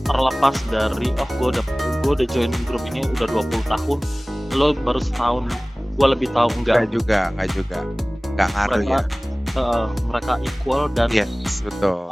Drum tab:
CC |----------------|----------------|x---------------|----------------|
HH |x-o-x-o-x-o-x-o-|x-o-x-o-x-o-x-o-|----------------|x-x-x-x-x-x-x-x-|
SH |xxxxxxxxxxxxxxxx|xxxxxxxxxxxxxxxx|----------------|----------------|
CP |----x----x--x---|----x----x--x---|----x----x--x---|----x----x--x---|
SD |----o-------o---|----o-------o---|----o-------o---|----o-------o---|
BD |o---o---o---o---|o---o---o---o---|o---o---o---o---|o---o---o---o---|

CC |----------------|----------------|
HH |x-x-x-x-x-x-x-x-|x-o-x-o-x-o-x-o-|
SH |----------------|----------------|
CP |----x----x--x---|----x----x--x---|
SD |----o-------o---|----o-------o---|
BD |o---o---o---o---|o---o---o---o---|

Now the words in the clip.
terlepas dari oh gue udah gue udah join grup ini udah 20 tahun lo baru setahun gue lebih tahu Enggak enggak juga, enggak juga. Enggak ngaruh mereka ya. Eh, mereka equal dan Yes, betul.